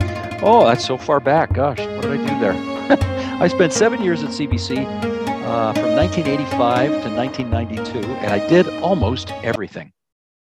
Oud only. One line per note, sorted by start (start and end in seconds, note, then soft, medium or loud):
0.01 0.07 F4 medium
0.08 0.14 F4 medium
0.15 0.22 F4 medium
0.23 0.30 F4 medium
0.31 0.37 F4 medium
0.38 0.44 F4 medium
0.46 0.51 F4 medium
0.53 0.60 F4 medium
0.61 0.67 F4 medium
0.69 0.74 F4 medium
0.75 0.82 F4 medium
0.83 0.90 F4 medium
1.78 2.02 G#3 medium
2.03 2.27 A#3 medium
2.28 3.04 C#4 medium
3.01 3.75 C4 medium
3.75 4.28 A#3 medium
4.70 4.75 A#3 medium
4.76 5.02 G#3 medium
5.02 5.28 A#3 medium
5.27 5.75 C#4 loud
5.75 6.25 D#4 loud
6.25 6.51 C4 medium
6.51 6.70 C#4 medium
6.71 6.76 F4 medium
6.76 7.29 D#4 medium
7.77 8.03 A#3 medium
8.03 8.28 C4 medium
8.28 8.99 D#4 medium
9.29 9.52 C#4 medium